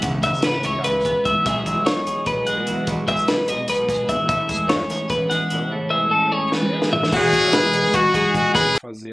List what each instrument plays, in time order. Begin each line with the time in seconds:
Already playing: clean electric guitar E3 E4
0.02 analog synth bass C#2, clean electric guitar C#3, kick, closed hi-hat
0.23 analog synth bass G#1, clean electric guitar B3 E5, kick, snare, closed hi-hat
0.42 clean electric guitar B3 B4, snare, closed hi-hat
0.54 clean electric guitar C#4
0.63 analog synth bass C#2, clean electric guitar E4 C#5, closed hi-hat
0.84 analog synth bass C#2, clean electric guitar G#2 B4, closed hi-hat
1.05 analog synth bass C#2, clean electric guitar B3, kick, closed hi-hat
1.25 analog synth bass C#2, clean electric guitar E3 E5, kick, closed hi-hat
1.46 analog synth bass B1, clean electric guitar B2 E3 G#3 G#4 E5, kick, closed hi-hat
1.66 analog synth bass B1, clean electric guitar G#3, kick, closed hi-hat
1.86 clean electric guitar D#4 C#5, snare, closed hi-hat
2.07 analog synth bass B1, clean electric guitar G#4, closed hi-hat
2.26 analog synth bass B1, clean electric guitar B2 B4, kick, closed hi-hat
2.47 analog synth bass B1, clean electric guitar G#3 F#5, closed hi-hat
2.67 analog synth bass B1, clean electric guitar E3, closed hi-hat
2.87 analog synth bass B1, clean electric guitar B2, kick, closed hi-hat
3.08 analog synth bass B1, clean electric guitar G#3 E5, kick, closed hi-hat
3.28 clean electric guitar D#4 B4, snare, closed hi-hat
3.48 analog synth bass B1, clean electric guitar G#4 D#5, closed hi-hat
3.68 analog synth bass B1, clean electric guitar B2 B4, closed hi-hat
3.89 analog synth bass B1, clean electric guitar G#3, kick, closed hi-hat
4.09 analog synth bass G#1, clean electric guitar E3 E5, kick, closed hi-hat
4.28 analog synth bass A1, clean electric guitar A2 E5, kick, closed hi-hat
4.49 analog synth bass E2, clean electric guitar G#3, kick, closed hi-hat
4.69 clean electric guitar C#4 C#5, snare, closed hi-hat
4.90 analog synth bass A1, clean electric guitar G#4, snare, closed hi-hat
5.10 analog synth bass A1, clean electric guitar E2 B4, kick, closed hi-hat
5.30 analog synth bass A1, clean electric guitar G#3 F#5, snare, closed hi-hat
5.50 analog synth bass A1, clean electric guitar E3, closed hi-hat
5.72 clean electric guitar A2
5.91 clean electric guitar G#3 E5
6.11 clean electric guitar C#4 A4
6.32 clean electric guitar G#4 C#5
6.52 clean electric guitar E2 B4, snare
6.62 high tom
6.73 clean electric guitar G#3
6.82 snare
6.93 clean electric guitar E3 E5, floor tom
7.03 snare
7.12 analog synth bass E1, clean electric guitar E2 E4 F#4, kick, crash
7.16 trumpet G#4
7.22 clean electric guitar F#4
7.33 clean electric guitar E3, kick, closed hi-hat
7.45 analog synth bass E1
7.53 clean electric guitar G#3 B4, snare, closed hi-hat
7.64 analog synth bass E1
7.73 clean electric guitar D#4, closed hi-hat
7.84 analog synth bass G#1
7.94 clean electric guitar D#4 F#4, trumpet F#4, kick, closed hi-hat
8.14 analog synth bass B1, clean electric guitar G#3 G#4, kick, closed hi-hat
8.34 analog synth bass E1, clean electric guitar D#4, trumpet F#4, kick, closed hi-hat
8.54 analog synth bass E1, clean electric guitar E2 C#4 B4, trumpet G#4, kick, closed hi-hat
8.75 clean electric guitar E3